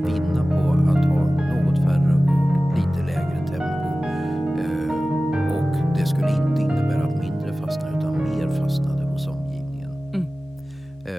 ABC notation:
X:1
M:6/8
L:1/16
Q:3/8=44
K:Db
V:1 name="Harp"
z2 [Ee]2 [Ff]2 [Aa]4 [Bb]2- | [Bb]2 [Ff]2 [Gg]2 [Aa]4 [Bb]2 | [=G=g]4 [Ee]2 [Ff]4 [Ee]2 | [Dd]12 |]
V:2 name="Harp" clef=bass
[F,,,F,,A,A] D, F, A, D A, F, D, F, A, D F, | [G,,,G,,] G, E, B, E B, E B, E B, E E, | [=G,,,=G,,] D, =E, B, D B, A,, _E, A, C A, E, | [D,,F,A,]12 |]